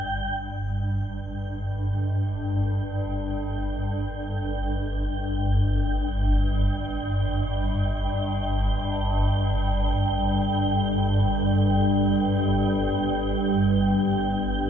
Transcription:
0.00 0.39 G1 medium
0.00 0.40 G2 medium
0.00 0.38 G5 medium
0.39 14.70 G1 medium
0.39 14.70 G2 medium
0.39 14.70 G5 medium
7.78 14.70 G3 medium
8.87 14.70 D4 medium
9.49 14.70 B4 medium
9.73 14.70 G4 medium

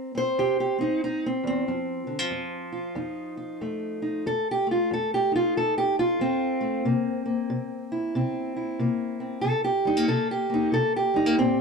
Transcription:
0.00 0.35 E2 medium
0.00 0.14 C4 soft
0.00 0.17 A#4 medium
0.15 0.78 C4 soft
0.15 1.04 C5 loud
0.38 0.99 E2 medium
0.38 0.59 G4 medium
0.60 0.80 G4 medium
0.79 1.26 C4 soft
0.79 1.03 D#4 medium
1.04 1.25 D#4 medium
1.26 1.46 C4 medium
1.43 1.68 E2 medium
1.43 2.77 C4 medium
1.68 2.28 F2 medium
1.68 2.07 F3 soft
2.07 2.19 D3 soft
2.19 4.26 F3 soft
2.31 2.92 F2 medium
2.72 3.36 F4 soft
2.95 3.56 F2 medium
2.95 4.01 D#4 soft
3.37 4.24 F4 soft
3.61 4.22 F2 medium
3.61 4.24 A3 soft
4.02 4.24 D#4 soft
4.26 4.87 F2 medium
4.26 4.49 A4 loud
4.51 4.71 G4 medium
4.67 6.60 A3 soft
4.71 4.92 F4 medium
4.91 5.51 F2 medium
4.91 5.14 A4 medium
5.14 5.35 G4 medium
5.32 6.21 D#4 soft
5.32 5.57 F4 medium
5.57 6.16 F2 medium
5.57 5.77 A4 medium
5.78 5.99 G4 medium
5.99 6.86 F4 loud
6.19 6.80 F2 medium
6.19 8.15 C4 loud
6.61 6.83 A3 soft
6.85 7.45 C3 medium
6.85 7.25 A#3 soft
7.26 8.79 A#3 soft
7.50 8.10 C3 medium
7.92 8.55 E4 medium
8.15 8.75 C3 medium
8.15 9.19 C4 medium
8.56 9.41 E4 soft
8.79 9.39 C3 medium
8.79 9.42 A#3 soft
9.20 9.42 C4 soft
9.41 10.04 C3 medium
9.41 9.64 A4 medium
9.64 10.08 G4 medium
9.85 9.97 G3 soft
9.85 10.09 D#4 medium
9.97 10.48 A#3 soft
10.08 10.69 C3 medium
10.08 10.30 A4 loud
10.31 10.73 G4 medium
10.50 11.14 A#3 medium
10.54 10.74 D#4 medium
10.72 11.32 C3 medium
10.72 10.95 A4 loud
10.96 11.60 G4 medium
11.14 11.26 G3 soft
11.14 11.38 D#4 medium
11.26 11.38 A#3 soft
11.38 11.60 A#2 medium
11.38 11.60 C4 loud

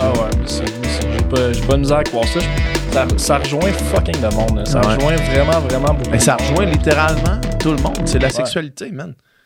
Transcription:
0.00 0.13 E2 loud
0.00 8.33 E4 medium
0.00 8.33 B4 medium
0.00 3.07 D5 medium
0.15 0.31 E1 loud
0.15 snare soft
0.15 open hi-hat medium
0.32 0.48 E1 medium
0.32 kick loud
0.32 closed hi-hat medium
0.49 0.65 D2 medium
0.49 closed hi-hat medium
0.67 snare loud
0.67 closed hi-hat medium
0.75 closed hi-hat soft
0.84 1.17 D2 loud
0.84 0.93 E4 medium
0.84 0.93 B4 medium
0.84 0.93 E5 medium
0.84 open hi-hat medium
0.93 closed hi-hat soft
1.01 closed hi-hat medium
1.19 1.52 E2 loud
1.19 kick loud
1.19 closed hi-hat medium
1.36 snare loud
1.36 closed hi-hat medium
1.53 2.04 E1 loud
1.53 open hi-hat medium
1.62 snare soft
1.71 kick loud
1.71 closed hi-hat medium
1.88 closed hi-hat medium
2.06 snare loud
2.06 closed hi-hat medium
2.14 closed hi-hat soft
2.23 2.64 E4 medium
2.23 2.64 B4 medium
2.23 2.64 E5 medium
2.23 kick medium
2.23 snare soft
2.23 open hi-hat medium
2.32 closed hi-hat soft
2.40 2.91 G1 medium
2.40 closed hi-hat medium
2.57 kick loud
2.57 closed hi-hat medium
2.66 2.75 E4 medium
2.66 2.75 B4 medium
2.66 2.75 E5 medium
2.75 snare loud
2.75 closed hi-hat medium
2.92 3.08 E2 loud
2.92 snare soft
2.92 open hi-hat medium
3.09 3.25 E1 medium
3.09 8.33 E5 medium
3.09 kick loud
3.09 closed hi-hat medium
3.27 3.43 D2 medium
3.27 closed hi-hat medium
3.44 snare loud
3.44 closed hi-hat medium
3.53 closed hi-hat soft
3.61 3.95 D2 loud
3.61 3.71 E4 medium
3.61 3.71 B4 medium
3.61 3.71 E5 medium
3.61 open hi-hat medium
3.70 closed hi-hat soft
3.79 closed hi-hat medium
3.96 4.30 E2 loud
3.96 kick loud
3.96 closed hi-hat medium
4.14 snare loud
4.14 closed hi-hat medium
4.31 4.82 E1 loud
4.31 open hi-hat medium
4.40 snare soft
4.48 kick loud
4.48 closed hi-hat medium
4.66 closed hi-hat medium
4.83 5.34 F1 loud
4.83 snare loud
4.83 closed hi-hat medium
4.92 closed hi-hat soft
5.00 5.42 E4 medium
5.00 5.42 B4 medium
5.00 5.42 E5 medium
5.00 snare soft
5.00 open hi-hat medium
5.09 closed hi-hat soft
5.18 closed hi-hat medium
5.35 5.68 E2 loud
5.35 kick loud
5.35 closed hi-hat medium
5.43 5.53 E4 loud
5.43 5.53 B4 medium
5.43 5.53 E5 medium
5.52 snare loud
5.52 closed hi-hat medium
5.70 5.86 E1 loud
5.70 snare soft
5.70 open hi-hat medium
5.87 6.03 E1 loud
5.87 kick loud
5.87 closed hi-hat medium
6.04 6.20 D2 loud
6.04 closed hi-hat medium
6.22 snare loud
6.22 closed hi-hat medium
6.30 closed hi-hat soft
6.39 6.72 D2 loud
6.39 6.48 E4 medium
6.39 6.48 B4 medium
6.39 6.48 E5 medium
6.39 open hi-hat medium
6.48 closed hi-hat soft
6.56 closed hi-hat loud
6.74 7.07 E2 loud
6.74 kick loud
6.74 closed hi-hat medium
6.91 snare loud
6.91 closed hi-hat loud
7.08 7.59 E1 loud
7.08 open hi-hat medium
7.17 snare soft
7.26 kick loud
7.26 closed hi-hat loud
7.43 snare soft
7.43 closed hi-hat medium
7.52 closed hi-hat soft
7.60 7.76 E1 loud
7.60 snare loud
7.60 closed hi-hat medium
7.69 closed hi-hat soft
7.78 8.11 E1 loud
7.78 kick medium
7.78 snare soft
7.78 open hi-hat medium
7.86 closed hi-hat soft
7.95 closed hi-hat loud
8.12 8.30 E1 loud
8.12 kick loud
8.12 closed hi-hat medium
8.21 8.30 E4 medium
8.21 8.30 B4 medium
8.21 8.30 E5 medium
8.30 snare loud
8.30 closed hi-hat loud

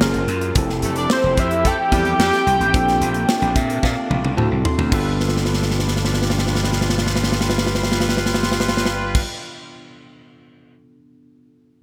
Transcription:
0.00 0.12 F#1 medium
0.00 0.55 F#3 medium
0.00 0.55 G#3 medium
0.00 0.54 A#3 medium
0.00 0.56 C#4 medium
0.00 0.55 F4 medium
0.00 0.56 F4 medium
0.00 0.56 G#4 medium
0.00 0.56 A#4 medium
0.00 0.25 C5 loud
0.00 snare loud
0.14 0.26 F#1 medium
0.14 closed hi-hat soft
0.28 0.51 F#2 loud
0.28 closed hi-hat medium
0.41 closed hi-hat soft
0.55 0.79 F1 loud
0.55 2.72 F3 medium
0.55 4.88 A3 medium
0.55 1.89 C4 medium
0.55 2.72 E4 medium
0.55 1.89 E4 medium
0.55 2.72 G4 medium
0.55 1.90 G4 medium
0.55 1.90 A4 medium
0.55 kick loud
0.55 closed hi-hat medium
0.69 snare soft
0.82 1.05 F1 loud
0.82 0.94 A3 medium
0.82 0.94 A4 medium
0.82 closed hi-hat medium
0.96 1.07 D4 medium
0.96 1.07 D5 loud
0.96 closed hi-hat medium
1.10 1.41 C5 medium
1.10 snare loud
1.24 1.35 F1 loud
1.37 1.72 F2 loud
1.37 1.49 C4 medium
1.37 1.49 C5 medium
1.37 1.68 E5 medium
1.37 kick medium
1.37 closed hi-hat medium
1.51 closed hi-hat medium
1.65 1.76 A3 medium
1.65 1.76 A4 loud
1.65 4.39 G5 loud
1.65 kick medium
1.65 closed hi-hat medium
1.92 2.15 E2 medium
1.92 2.14 G3 loud
1.92 2.72 C4 soft
1.92 2.74 E4 soft
1.92 2.14 G4 loud
1.92 2.74 G4 soft
1.92 2.75 A4 soft
1.92 kick medium
1.92 closed hi-hat medium
2.05 closed hi-hat soft
2.19 2.30 F2 medium
2.19 2.41 G3 loud
2.19 2.41 G4 loud
2.19 snare loud
2.33 snare soft
2.33 closed hi-hat soft
2.47 2.58 C2 medium
2.47 closed hi-hat medium
2.60 2.72 A1 medium
2.60 closed hi-hat medium
2.73 2.97 A#1 loud
2.73 4.90 C3 medium
2.73 4.36 A#3 medium
2.73 4.34 C4 medium
2.73 4.34 D4 medium
2.73 4.90 D4 medium
2.73 4.35 F4 medium
2.73 4.35 A4 medium
2.73 kick loud
2.73 closed hi-hat medium
2.88 snare soft
2.88 closed hi-hat soft
3.01 3.24 A#1 loud
3.01 closed hi-hat medium
3.14 closed hi-hat medium
3.29 snare loud
3.42 3.53 A#1 loud
3.42 closed hi-hat soft
3.56 3.78 A#2 loud
3.56 3.81 E5 medium
3.56 kick medium
3.56 closed hi-hat medium
3.70 closed hi-hat medium
3.83 3.94 A#2 loud
3.83 4.34 F5 medium
3.83 kick medium
3.83 snare medium
4.10 4.22 A#1 loud
4.10 high tom medium
4.24 4.35 C2 medium
4.24 high tom medium
4.37 4.49 D2 loud
4.37 4.91 F#3 medium
4.37 4.92 C4 medium
4.37 4.92 E4 medium
4.37 4.92 F#4 medium
4.37 4.92 A4 medium
4.37 4.63 A5 medium
4.37 mid tom medium
4.51 4.63 C2 medium
4.65 4.90 C6 medium
4.65 floor tom loud
4.78 4.90 D2 medium
4.78 floor tom medium
4.89 9.22 G1 medium
4.89 9.21 B2 medium
4.89 9.21 F3 medium
4.89 9.21 G3 medium
4.89 9.20 B3 medium
4.89 9.21 D4 medium
4.89 9.21 F4 medium
4.89 9.22 F4 medium
4.89 9.21 B4 medium
4.89 kick loud
4.89 crash loud
4.94 9.23 A4 medium
5.20 snare soft
5.29 snare soft
5.37 snare medium
5.45 snare medium
5.54 snare soft
5.62 snare medium
5.71 snare medium
5.79 snare medium
5.88 snare soft
5.96 snare soft
6.05 snare medium
6.13 snare medium
6.22 snare medium
6.30 snare medium
6.38 snare medium
6.47 snare medium
6.55 snare medium
6.64 snare medium
6.72 snare medium
6.81 snare medium
6.89 snare medium
6.98 snare medium
7.07 snare medium
7.16 snare medium
7.24 snare medium
7.32 snare medium
7.41 snare medium
7.50 snare medium
7.58 snare medium
7.67 snare medium
7.75 snare medium
7.83 snare medium
7.92 snare medium
8.00 snare medium
8.09 snare medium
8.17 snare medium
8.26 snare medium
8.34 snare medium
8.43 snare medium
8.52 snare medium
8.60 snare medium
8.68 snare medium
8.77 snare medium
8.86 snare medium
9.15 kick loud
9.15 crash loud

